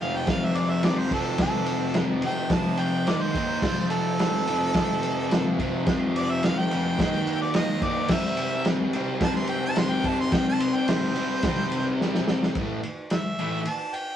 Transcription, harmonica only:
0.01 F5
0.16 G5
0.30 F5
0.44 E5
0.56 D5
0.70 E5
0.85 D5
0.99 C5
1.13 A4
1.41 A4
2.25 G5
2.53 A5
2.80 G5
3.08 D5
3.21 C5
3.90 A4
6.17 D5
6.31 E5
6.45 F5
6.58 G5
7.42 D5
7.55 D#5
7.83 D5
8.11 E5
9.24 A5
9.36 C6
9.49 G5
9.66 A5
9.78 C6
9.92 G5
10.07 A5
10.21 C6
10.33 G5
10.49 A5
10.61 C6
10.76 G5
10.88 C5
13.13 E5
13.69 A5
13.95 G5

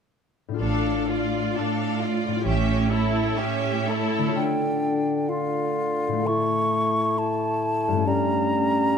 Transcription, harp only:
0.48 A2 D4
0.54 F4 A4
2.27 A2
2.32 C#4
2.36 E4
2.41 G4
4.18 D3
4.23 A3
4.27 F4
4.32 A4
6.08 A2
6.13 A3
6.17 E4
6.22 A4
7.88 G2
7.92 A3
7.97 C#4
8.01 A4

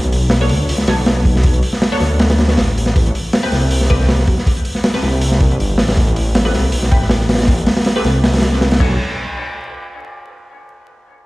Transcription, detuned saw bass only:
Already playing: B1
0.50 D2
0.69 C#2
0.88 B1
2.01 D2
2.58 A1
2.96 A1
3.52 C2
4.28 B1
5.03 C2
5.59 G1
5.78 A1
6.54 C2
6.73 B1
6.92 A1
8.05 C2
8.80 B1

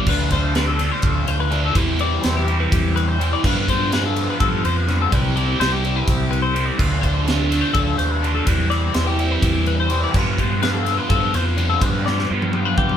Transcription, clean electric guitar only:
0.09 B4
0.32 C5
0.56 B4
0.68 A4
0.92 C5
1.03 A4
1.28 C5
1.40 B4
1.65 A4
1.76 B4
2.01 D5
2.24 C5
2.37 G4
2.60 B4
2.73 G4
2.96 B4
3.08 C5
3.33 D5
3.45 B4
3.69 C5
3.93 B4
4.06 A4
4.30 B4
4.40 A4
4.65 C5
4.77 B4
5.02 A4
5.13 B4
5.36 D5
5.60 C5
5.72 G4
5.96 B4
6.07 G4
6.31 B4
6.42 C5
6.66 D5
6.78 B4
7.02 C5
7.26 B4
7.37 A4
7.61 C5
7.74 A4
7.98 C5
8.11 B4
8.35 A4
8.47 B4
8.70 D5
8.94 C5
9.07 G4
9.31 B4
9.43 G4
9.67 B4
9.80 C5
10.04 D5
10.15 B4
10.39 C5
10.63 B4
10.74 A4
10.98 B4
11.09 A4
11.35 C5
11.45 B4
11.70 A4
11.82 B4
12.06 D5
12.30 B4
12.42 G4
12.65 B4
12.78 G4

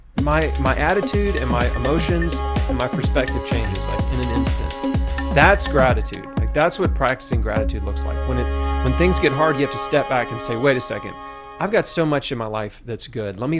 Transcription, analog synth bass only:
0.18 C#2
0.31 C#2
0.79 C#2
1.26 C#2
1.85 B1
2.09 C#2
2.22 C#2
2.69 C#2
3.28 C#2
3.65 F#2
3.75 G#1
3.99 C#2
4.12 C#2
4.60 C#2
5.07 C#2
5.66 B1
7.56 C#2

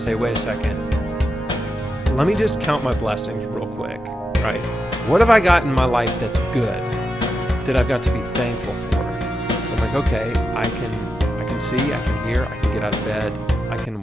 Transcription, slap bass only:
0.06 G#1
0.35 G#1
0.64 G#1
0.92 G#1
1.20 G#1
1.49 G#1
1.78 F#1
2.06 G#1
2.35 G#1
2.64 G#1
2.92 F#1
4.35 A#1
4.63 A#1
4.92 A#1
5.21 A#1
5.78 A#1
6.06 A#1
6.35 A#1
6.92 A#1
7.21 A#1
7.49 A#1
8.06 A#1
8.35 A#1
8.63 A#1
8.92 A#1
9.21 A#1
9.49 A#1
9.78 A#1
10.35 A#1
10.64 A#1
10.92 A#1
11.21 A#1
11.49 A#1
11.78 A#1
12.07 A#1
12.64 A#1
12.92 A#1
13.20 A#1
13.49 A#1
13.78 A#1

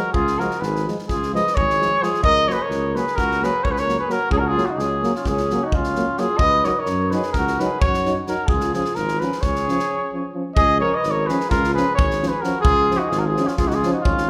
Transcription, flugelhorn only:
Already playing: F#4
0.14 F4
0.39 F#4
0.62 G#4
1.09 F4
1.34 B4
1.56 G#4
2.03 F4
2.25 A#4
2.50 A#4
2.55 G#4
2.63 A#4
2.97 G#4
3.18 F#4
3.43 G#4
3.65 A#4
3.71 G#4
3.81 A#4
4.01 G#4
4.10 F#4
4.33 C#4
4.39 F#4
4.50 F4
4.70 D#4
4.81 C#4
5.16 C#4
5.28 C#4
5.64 D#4
5.75 C#4
6.20 F4
6.42 B4
6.67 A#4
6.72 B4
6.80 A#4
7.14 G#4
7.38 F#4
7.64 G#4
7.85 F#4
8.30 F#4
8.51 F4
8.76 F4
8.98 F4
9.25 G#4
9.44 G#4
10.57 G#4
10.81 A#4
10.97 B4
11.11 A#4
11.28 G#4
11.49 F4
11.74 G#4
11.96 G#4
12.32 G#4
12.43 F#4
12.63 F4
13.00 D#4
13.10 F4
13.19 F#4
13.24 F4
13.45 C#4
13.57 F4
13.68 D#4
13.74 F4
13.93 D#4
14.03 C#4

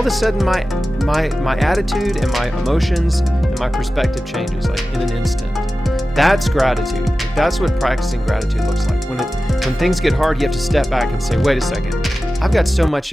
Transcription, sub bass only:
Already playing: D#1
2.05 D#1
2.66 C2
3.57 F1
4.48 D#1
6.90 D#1
7.51 F1
8.41 G#1
9.32 D#1
11.75 D#1
12.35 C2

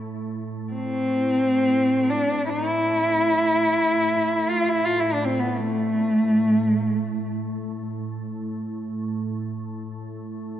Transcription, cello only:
0.73 C4
2.10 D4
2.49 D#4
2.67 E4
4.50 F4
4.69 E4
4.85 F4
5.00 E4
5.13 D4
5.25 C4
5.40 B3
5.58 A3

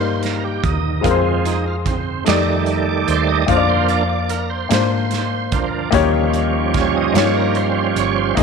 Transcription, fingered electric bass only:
Already playing: G2
0.64 D#2
1.05 F2
2.27 F2
3.08 D#2
3.48 F2
4.70 G#2
5.52 D2
5.92 D#2
7.14 G2
7.96 G1
8.37 G#1

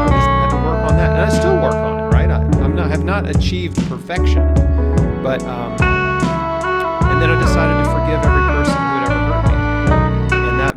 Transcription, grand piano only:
0.04 D#3 F#3
0.10 A3 C#4
2.49 D3 F#3
2.55 G#3 C#4
4.16 D4 F#4
4.37 C#4 E4
4.57 C#4
4.78 G#3 B3
4.93 E3 F#3
4.99 B3 C#4
7.38 B2 F#3
7.44 A3 C#5
9.83 C#3 F#3
9.90 D#3 A3 C#4

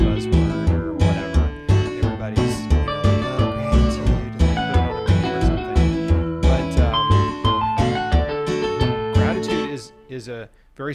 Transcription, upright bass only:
0.00 A1
0.15 muted upright bass stroke
0.32 D2
0.50 muted upright bass stroke
0.66 E2
0.84 muted upright bass stroke
1.00 F#2
1.17 muted upright bass stroke
1.34 D2
1.52 muted upright bass stroke
1.69 G2
1.86 muted upright bass stroke
2.02 A2
2.20 muted upright bass stroke
2.37 B2
2.54 muted upright bass stroke
2.70 D2
2.87 muted upright bass stroke
3.04 G2
3.21 muted upright bass stroke
3.38 A2
3.55 muted upright bass stroke
3.72 B1
3.89 muted upright bass stroke
4.05 A1
4.23 muted upright bass stroke
4.40 D2
4.74 E2
4.91 muted upright bass stroke
5.08 F#2
5.25 muted upright bass stroke
5.42 A1
5.59 muted upright bass stroke
5.76 D2
6.09 E2
6.26 muted upright bass stroke
6.43 C#2
6.77 D2
6.94 muted upright bass stroke
7.10 G2
7.27 muted upright bass stroke
7.44 A2
7.62 muted upright bass stroke
7.79 B2
7.96 muted upright bass stroke
8.12 D2
8.30 muted upright bass stroke
8.47 F#2
8.64 G2
8.81 B2
8.97 muted upright bass stroke
9.15 F#2
9.32 muted upright bass stroke
9.49 D2

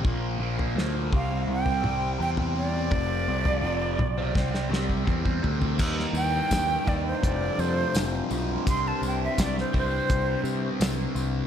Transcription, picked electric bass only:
0.05 A#1
0.39 A#1
0.75 D2
1.13 C2
1.47 C2
2.20 E2
2.91 F1
3.28 C2
3.62 F1
3.98 B1
4.36 C2
4.71 C2
5.07 E2
5.43 D2
5.80 D#2
6.13 D#2
6.51 D#2
6.87 D#2
7.23 F1
7.58 F2
7.95 F1
8.31 B1
8.67 C2
9.02 C2
9.38 C2
9.74 C2
10.10 C2
10.44 C3
10.80 C2
11.15 C2

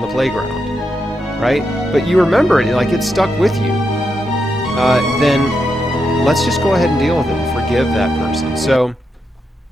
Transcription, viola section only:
0.00 G#3 D#4
0.40 B3
0.78 G#3 D#4
1.19 C#4 E4
1.57 A#3 C#4
1.97 C#4 E4
2.35 G3 D#4
2.74 A#3 G4
3.12 G3 D#4
3.51 A#3 G4
3.88 G3 D#4
4.27 A#3 G4
4.67 G#3 D#4
5.08 B3 E4
5.50 G#3 D#4
5.93 B3 E4
6.37 G#3 D#4
6.81 B3 E4
7.28 G3 D#4
7.72 A#3 G4
8.19 G3 D#4
8.65 A#3 G4

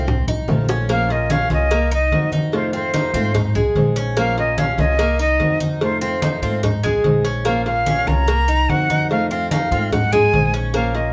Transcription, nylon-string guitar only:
0.07 muted nylon-string guitar stroke
0.48 D#3 A3 C4 F4
0.89 F3 A#3 C#4 F4
1.09 A#3 C#4 F4
1.51 A#3 C#4 F4
1.71 muted nylon-string guitar stroke
2.12 D#3 A#3 C4 F#4
2.52 C3 D#3 A3 C4 F4
2.73 D#3 A3 C4 F4
3.14 D#3 A3 C4 F4
3.35 muted nylon-string guitar stroke
3.76 G#3 C4 D#4 G#4
4.17 F3 A#3 C#4 F4
4.38 A#3 C#4 F4
4.78 A#3 C#4 F4
4.99 muted nylon-string guitar stroke
5.40 D#3 A#3 C4 F#4
5.81 C3 D#3 A3 C4 F4
6.02 D#3 A3 C4 F4
6.43 D#3 A3 C4 F4
6.63 muted nylon-string guitar stroke
7.04 G#3 C4 D#4 G#4
7.45 F3 A#3 C#4 F4
7.66 A#3 C#4 F4
8.07 A#3 C#4 F4
8.28 muted nylon-string guitar stroke
8.69 D#3 A#3 C4 F#4
9.10 C3 D#3 A3 C4 F4
9.30 D#3 A3 C4 F4
9.71 D#3 A3 C4 F4
9.92 muted nylon-string guitar stroke
10.33 G#3 C4 D#4 G#4
10.74 F3 A#3 C#4 F4
10.95 A#3 C#4 F4

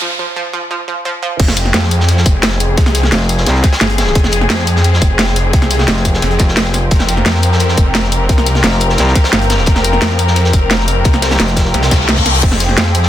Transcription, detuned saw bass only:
1.40 F1
1.74 F2
2.26 F1
2.78 C2
3.81 G1
4.15 F1
4.50 F2
5.02 F1
5.53 C2
6.22 F1
6.91 F1
7.26 F2
7.78 F1
8.29 C2
9.33 G1
9.67 F1
10.02 F2
10.53 F1
11.05 C2
11.74 C2
12.43 F1
12.78 F2

